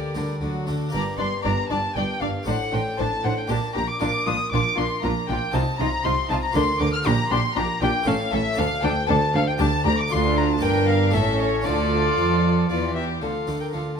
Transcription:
Already playing: D3 A#3 G4 D5
0.15 D2 D3 G3 D4 G4 A#4
0.41 D2 D3 F#3 F#4 D5
0.66 D2 D3 A3 D4 F#4 A4
0.89 A#3 D4 G4
0.93 G1 G2 D4 D5 A#5
1.18 G1 G2 D4 D5 C6
1.44 G1 G2 D4 D5 A#5
1.69 G1 G2 D4 D5 A5
1.96 G1 G2 D4 D5 G5
2.21 G1 G2 D4 D5 F5
2.43 A3 D4 C5 F#5
2.47 A1 A2 C5 F#5
2.73 A1 A2 D4 C5 G5
2.98 A1 A2 D4 C5 A5
3.24 A1 A2 D4 C5 F#5
3.37 G5
3.47 A#1 A#2 D4 G4 A#4 A5
3.74 A#1 A#2 D4 G4 A#5
3.88 D6
3.99 A#1 A#2 D4 F4 A#4 D6
4.25 A#1 A#2 D4 F4 D#6
4.51 A#1 A#2 D4 F4 D6
4.77 A#1 A#2 D4 F4 C6
5.02 A#1 A#2 D4 F4 A#5
5.28 A#1 A#2 D4 F4 G5
5.52 C2 C3 D#4 F4 D#5 A5
5.78 C2 C3 D#4 F4 A#5
6.03 C2 C3 D#4 F4 C6
6.29 C2 C3 D#4 F4 A5
6.42 A#5
6.51 D3 A#3 D4 F4 A#4 D5 C6
6.56 D2 D3
6.79 D2 D3 D4 A#4 D6
6.93 F6
7.03 A#1 A#2 D4 G4 D5 A#5
7.30 A#1 A#2 D4 G4 C6
7.55 A#1 A#2 D4 G4 A#5
7.81 A#1 A#2 D4 G4 G5
8.02 A3 E4 C#5
8.06 A1 A2 C#4 A4 F5
8.32 A1 A2 C#4 A4 E5
8.52 A3 D4 D5
8.57 D2 D4 A4 F5
8.83 D2 D4 A4 G5
9.08 D2 D4 A4 A5
9.34 D2 D4 A4 F5
9.47 G5
9.58 D2 D4 G4 D5 A5
9.85 D2 D4 G4 A#5
9.98 D6
10.07 D2 D4 F4 D5 C6
10.11 D2 D4 C6
10.37 A#5
10.50 A5
10.58 A#3 D4 D5
10.62 G1 G2 D4 A#4 G5
10.87 F5
11.10 A1 A2 A3 C#4 A4 E5
11.15 A2
11.39 C#5
11.61 D3 A3 F4 A4 D5
11.66 D2 D3 A4
12.17 F2 F3
12.69 E2 E3 F4 D5
12.95 G4 E5
13.21 D2 D3 F4 A4 F5
13.46 D2 D3 A3 D4 F4 A4
13.60 A#4 G5
13.71 D2 D3 F4 A4 F5

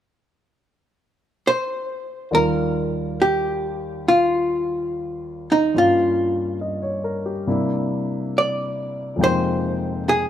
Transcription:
1.47 C5
2.31 D#2 D#3 G3 F4 A#4 D5
3.22 G4
4.08 F4
5.52 D#4
5.74 G2 G3 A#3 C#4 F4
6.61 D#5
6.82 C#5
7.04 A#4
7.26 G4
7.47 C3 G3 A#3 D4 E4
8.38 D5
9.16 F2 C3 G#3 A#3
9.21 D#4 C5 G5
10.09 G#4

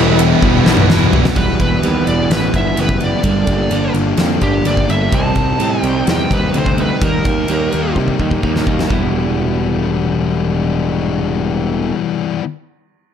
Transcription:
Already playing: E1 E2 B2 E3 G3 B3 E4 G4 B4 D#5 E5 B5
0.18 G3 B3 E4, ride
0.42 E1, kick
0.65 B1 E2 B2 E3 G3 B3 E4, snare
0.77 mid tom
0.88 E1 E2 B2 E3 G3 B3 E4, snare
1.13 E1 G3 B3 E4, floor tom
1.25 snare
1.35 E1 E3 G3 B3 E4 B4, kick, crash
1.59 E1 G3 B3 E4 B4, kick, ride
1.81 D#2 E3 G3 B3 E4, ride
2.06 E1 G3 B3 E4 D5, ride
2.30 A1 E3 G3 B3 E4 B4, snare, ride
2.53 G1 G3 B3 E4 E5, kick, ride
2.76 F#1 E3 G3 B3 E4, ride
2.81 B4
2.89 kick
3.00 G3 B3 E4 D5, ride
3.23 G1 G2 D3 G3 A#3 D4, kick, ride
3.47 G1 G3 A#3 D4, kick, ride
3.70 G1 G2 D3 G3, ride
3.74 A#3 D4
3.94 G1 G3 A#3 D4, ride
4.17 F2 G2 D3 G3 A#3 D4, snare, ride
4.41 G1 G3 A#3 D4 G4, kick, ride
4.65 G1 D3 G3 A#3 D4 D5, ride
4.77 kick
4.89 G1 G3 A#3 D4 E5, ride
5.11 C2 C3 G3 C4 D#4 A5, kick, ride
5.35 C2 G3 C4 D#4, kick, ride
5.59 A2 C3 G3 C4 D#4, ride
5.81 C2 C4 D#4 G5, ride
5.86 G3
6.06 E2 C3 G3 C4 D#4, snare, ride
6.11 G5
6.29 D#2 G3 C4 D#4, kick, ride
6.34 B4
6.54 D2 C3 G3 C4 D#4, ride
6.58 C5
6.66 kick
6.78 C4 D#4 B4, ride
6.82 G3
7.01 D#2 D#3 G3 A#3 D#4, kick, ride
7.05 A#4
7.25 D#2 G3 A#3 D#4, kick, ride
7.48 D#2 D#3 G3 A#3, ride
7.53 D#4
7.72 D#2 G3 A#3 D#4, ride
7.96 C3 D#3 G3 A#3 D#4, kick
8.08 kick
8.18 D#2 G3 A#3 D#4, kick
8.31 kick
8.43 D#2 D#3 G3 A#3 D#4, kick
8.56 snare
8.67 D#2 G3 A#3 D#4, kick
8.79 snare
8.90 E1 E3 G3 B3 E4, kick

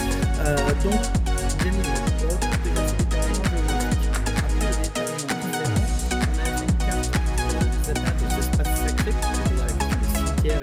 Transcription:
0.00 F#1 A#3 C#4 F#4 C#5 G#5
0.11 cross-stick, closed hi-hat, shaker
0.22 F#1 A#3 C#4 F#4 C#5 F#5, kick, closed hi-hat, shaker
0.34 closed hi-hat, shaker
0.45 open hi-hat
0.57 F#1 A#3 C#4 F#4 C#5 A#5, closed hi-hat, shaker
0.68 kick, clap, closed hi-hat, shaker
0.80 closed hi-hat, shaker
0.92 F#1 A#3 C#4 F#4 C#5 F#5, open hi-hat
1.03 closed hi-hat, shaker
1.15 kick, closed hi-hat, shaker
1.26 F#1 A#3 C#4 F#4 C#5 F#5, closed hi-hat, shaker
1.38 open hi-hat
1.49 closed hi-hat, shaker
1.61 A#3 C#4 F#4 C#5 G#5, kick, clap, closed hi-hat, shaker
1.72 closed hi-hat, shaker
1.84 F#1 A#3 C#4 F#4 C#5 G#5, open hi-hat
1.95 cross-stick, closed hi-hat, shaker
2.07 B3 D#4 G#4 A#4 D#5, kick, closed hi-hat, shaker
2.19 closed hi-hat, shaker
2.30 open hi-hat
2.42 G#1 B3 D#4 G#4 A#4 G#5, closed hi-hat, shaker
2.53 kick, clap, closed hi-hat, shaker
2.65 closed hi-hat, shaker
2.76 G#1 B3 D#4 G#4 A#4 D#5, cross-stick, open hi-hat
2.88 closed hi-hat, shaker
2.99 kick, closed hi-hat, shaker
3.11 G#1 B3 D#4 G#4 A#4 D#5, closed hi-hat, shaker
3.22 open hi-hat
3.34 closed hi-hat, shaker
3.45 B3 D#4 G#4 A#4 F#5, kick, clap, closed hi-hat, shaker
3.57 closed hi-hat, shaker
3.68 G#1 B3 D#4 G#4 A#4 F#5, open hi-hat
3.80 cross-stick, closed hi-hat, shaker
3.92 B3 D#4 G#4 A#4 D#5, kick, closed hi-hat, shaker
4.03 closed hi-hat, shaker
4.14 clap, open hi-hat
4.26 G#1 B3 D#4 G#4 A#4 G#5, closed hi-hat, shaker
4.37 kick, clap, closed hi-hat, shaker
4.49 closed hi-hat, shaker
4.61 G#1 B3 D#4 G#4 A#4 D#5, open hi-hat
4.72 closed hi-hat, shaker
4.84 closed hi-hat, shaker
4.95 B3 D#4 G#4 A#4 D#5, closed hi-hat, shaker
5.07 open hi-hat
5.18 closed hi-hat, shaker
5.30 B3 D#4 G#4 A#4 F#5, clap, closed hi-hat, high tom, shaker
5.42 closed hi-hat, high tom, shaker
5.53 B3 D#4 G#4 A#4 F#5, open hi-hat
5.65 cross-stick, closed hi-hat, mid tom, shaker
5.76 B1 B3 D#4 F#4 D#5 F#5, kick, closed hi-hat, crash, shaker
5.88 closed hi-hat, shaker
5.99 open hi-hat
6.11 B1 B3 D#4 F#4 D#5 F#5, closed hi-hat, shaker
6.22 kick, clap, closed hi-hat, shaker
6.34 closed hi-hat, shaker
6.45 B1 B3 D#4 F#4 D#5 F#5, cross-stick, open hi-hat
6.57 closed hi-hat, shaker
6.68 kick, closed hi-hat, shaker
6.80 B1 B3 D#4 F#4 D#5 F#5, closed hi-hat, shaker
6.91 open hi-hat
7.03 closed hi-hat, shaker
7.14 B1 B3 D#4 F#4 D#5 G#5, kick, clap, closed hi-hat, shaker
7.26 closed hi-hat, shaker
7.38 B1 B3 D#4 F#4 D#5 G#5, open hi-hat
7.49 cross-stick, closed hi-hat, shaker
7.61 B1 B3 D#4 F#4 D#5 F#5, kick, closed hi-hat, shaker
7.72 closed hi-hat, shaker
7.84 open hi-hat
7.95 B1 B3 D#4 F#4 D#5 F#5, closed hi-hat, shaker
8.07 kick, clap, closed hi-hat, shaker
8.18 closed hi-hat, shaker
8.30 B1 B3 D#4 F#4 D#5 F#5, open hi-hat
8.42 closed hi-hat, shaker
8.53 kick, closed hi-hat, shaker
8.65 B1 B3 D#4 F#4 D#5 F#5, closed hi-hat, shaker
8.76 open hi-hat
8.88 closed hi-hat, shaker
8.99 B3 D#4 F#4 D#5 G#5, kick, clap, closed hi-hat, shaker
9.11 closed hi-hat, shaker
9.22 B1 B3 D#4 F#4 D#5 G#5, open hi-hat
9.34 cross-stick, closed hi-hat, shaker
9.45 C#2 G#3 C#4 E4 C#5 E5, kick, closed hi-hat, shaker
9.57 closed hi-hat, shaker
9.69 open hi-hat
9.80 C#2 G#3 C#4 E4 C#5 G#5, closed hi-hat, shaker
9.91 kick, clap, closed hi-hat, shaker
10.03 closed hi-hat, shaker
10.15 C#2 G#3 C#4 E4 C#5 E5, cross-stick, open hi-hat
10.26 closed hi-hat, shaker
10.38 kick, closed hi-hat, shaker
10.49 C#2 G#3 C#4 E4 C#5 E5, closed hi-hat, shaker

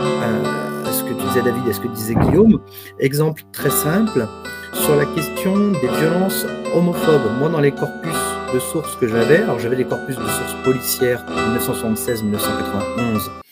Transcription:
Already playing: D2
0.00 F#3 A3 D4
0.05 E4 C5
0.44 D4 B4
0.85 C4 A4
1.19 G2 G3
1.25 B3 D4 G4
3.59 E2 G3
3.69 B3 E4 G4
4.07 A4
4.45 B4
4.73 E2 F#3
4.78 A3
4.82 F#4 A4 C5
5.01 D5
5.18 E5
5.36 C5
5.55 D5
5.74 C5
5.84 D#2 F#3
5.89 A3 B3
5.93 A4 B4 D#5
6.30 B4
6.48 D#5
6.65 C5
6.93 D#2 F#3
6.97 A3 B3
7.03 D#4 F#4 B4
7.77 F#5
8.04 E2 E3
8.09 G3 B3
8.14 E4 G4 B4
8.48 C5
8.84 D5
9.11 D#2 F#3
9.16 A3 B3
9.21 A4 B4 D#5
9.91 F#5
10.17 E2 E3
10.23 G3 B3
10.27 B4 E5 G5
10.64 E5
11.00 F#5
11.28 E2 E3
11.32 G3 B3
11.37 G4 B4 E5
12.07 B5
12.34 E2 E3
12.40 G3 C4 B4
12.44 E4 G4
12.80 C5
12.98 E5
13.15 D5

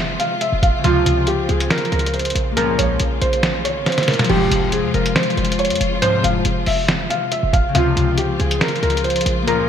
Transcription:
Already playing: F1 C3 F3 G#3 F4 E5
0.19 F5, closed hi-hat
0.41 E5, closed hi-hat
0.52 F1
0.63 F5, kick, closed hi-hat
0.74 G#1
0.78 C#3
0.84 C#2 C3 F3 C4 F4, closed hi-hat
0.89 F4
1.06 C#2, closed hi-hat
1.27 G4, closed hi-hat
1.49 C#2 G#4, closed hi-hat
1.60 closed hi-hat
1.70 A#4, snare, closed hi-hat
1.78 closed hi-hat
1.85 closed hi-hat
1.92 C#2 A#4, closed hi-hat
1.99 closed hi-hat
2.06 closed hi-hat
2.14 C5, closed hi-hat
2.19 closed hi-hat
2.25 closed hi-hat
2.30 closed hi-hat
2.35 A#1, closed hi-hat
2.52 A#3
2.57 C#2 A#2 C#3 F3 A#3 F4 G#4 A#4, closed hi-hat
2.62 C#4
2.78 A#1 C#5, closed hi-hat
3.00 A#1, closed hi-hat
3.21 A#1 C5, closed hi-hat
3.33 closed hi-hat
3.43 snare, closed hi-hat
3.65 C2 C#5, closed hi-hat
3.76 A#1
3.86 C5, snare, closed hi-hat
3.92 closed hi-hat
3.98 snare, closed hi-hat
4.03 closed hi-hat
4.08 A#4, snare, closed hi-hat, open hi-hat
4.14 closed hi-hat
4.19 snare, closed hi-hat
4.24 F3, closed hi-hat
4.29 F1 C2 G#2 C3 F3 G4, crash
4.35 G#3
4.51 F1, closed hi-hat
4.72 G#4, closed hi-hat
4.84 F2
4.94 F1 A#4, closed hi-hat
5.06 closed hi-hat
5.16 C5, snare, closed hi-hat
5.23 closed hi-hat
5.30 closed hi-hat
5.37 F1 C5, closed hi-hat
5.45 closed hi-hat
5.52 closed hi-hat
5.59 C#5, closed hi-hat
5.65 closed hi-hat
5.70 F2, closed hi-hat
5.75 closed hi-hat
5.81 F1, closed hi-hat
6.02 C2 G#2 F3 C5, closed hi-hat
6.24 F1 F5, closed hi-hat
6.45 F1, closed hi-hat
6.66 F1 E5, open hi-hat
6.88 snare, closed hi-hat
7.10 F5, closed hi-hat
7.32 E5, closed hi-hat
7.43 F1
7.53 F5, kick, closed hi-hat
7.65 G#1
7.69 C#3
7.74 C#2 C3 F3 G#3 C4 F4, closed hi-hat
7.80 F4
7.96 C#2, closed hi-hat
8.18 G4, closed hi-hat
8.40 C#2 G#4, closed hi-hat
8.51 closed hi-hat
8.61 A#4, snare, closed hi-hat
8.68 closed hi-hat
8.76 closed hi-hat
8.83 C#2 A#4, closed hi-hat
8.90 closed hi-hat
8.97 closed hi-hat
9.04 C5, closed hi-hat
9.10 closed hi-hat
9.16 closed hi-hat
9.21 closed hi-hat
9.26 A#1, closed hi-hat
9.42 A#3
9.47 C#2 A#2 F3 A#3 G#4 A#4, closed hi-hat
9.53 C#4

